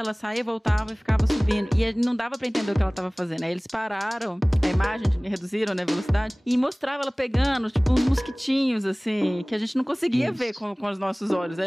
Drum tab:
HH |x--x--xxx--x--x-|x--x--xxx---x-x-|x--x--xxx--x--x-|x--x--xxx---x-x-|
SD |------------o-r-|--------o-------|------------o-r-|--------o-------|
BD |------o---oo-o--|o---------o-----|----------oo-o--|o---------o-----|

HH |x--x--xxx--x--x-|x--x--xxx---x-x-|x--x--xxx--x--x-|
SD |------------o-r-|--------o-------|------------o---|
BD |------o---oo-o--|----------------|----------------|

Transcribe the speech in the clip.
ela saía, voltava e ficava subindo. E não dava para entender o que ela estava fazendo. Aí eles pararam a imagem, reduziram né, a velocidade, e mostrava ela pegando, tipo, uns mosquitinhos, assim, que a gente não conseguia Isso. ver com, com os nossos olhos. Aí